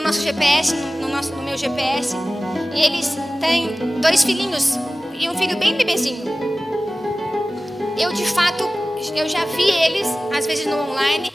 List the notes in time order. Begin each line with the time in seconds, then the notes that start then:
0.04 G#3 E4
0.37 F#3 C#4
0.54 D4
0.68 E3 E4
0.99 D3
1.31 C#3
1.63 B2
1.79 C#4
1.93 E3 B3
2.10 F#3
2.26 G#3
2.41 F#3
2.55 E3 E4
2.71 D4
2.85 C#4
3.02 D4
3.17 C#4
3.47 B3
3.64 A3
3.80 D#3 B3
3.96 D#4
4.09 C#4
4.24 B3
4.39 C#3 C#4
4.70 B2
4.86 D#3
5.02 E3
5.33 F#3
5.49 G#3
5.64 A3 E4
5.95 B3
6.26 C#4 A4
6.41 B4
6.57 A4
6.72 G#4
6.87 A3 F#4
7.04 G#4
7.18 F#3 A4
7.33 G#4
7.48 B3 F#4
7.80 A3 G#4
7.96 A4
8.11 G#3 B4
8.43 F#3
8.60 A4
8.74 E3 G#4
9.06 D#3
9.37 C#3 E4 A4
9.53 B4
9.68 C#5
9.85 B4
10.01 B2 A4
10.33 A2
10.65 B2 G#4
10.84 A4
11.00 G#4
11.18 F#4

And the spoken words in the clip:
nosso GPS, no, no, nosso, no meu GPS, e eles têm dois filhinhos e um filho bem bebezinho. Eu, de fato, eu já vi eles, às vezes no online,